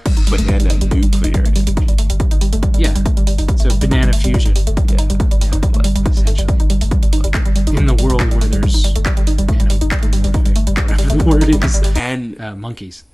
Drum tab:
CC |x---------------|----------------|----------------|----------------|
HH |xxoxxxoxxxoxxxox|xxoxxxoxxxoxxxoo|xxoxxxoxxxoxxxox|xxoxxxoxxxoxxxoo|
CP |----------------|----------------|----------------|----------------|
BD |o---o---o---o---|o---o---o---o---|o---o---o---o---|o---o---o---o---|

CC |----------------|----------------|----------------|
HH |xxoxxxoxxxoxxxox|xxoxxxoxxxoxxxoo|xxoxxxoxxxoxxxox|
CP |----x-------x---|----x-------x---|----x-------x---|
BD |o---o---o---o---|o---o---o---o---|o---o---o---o---|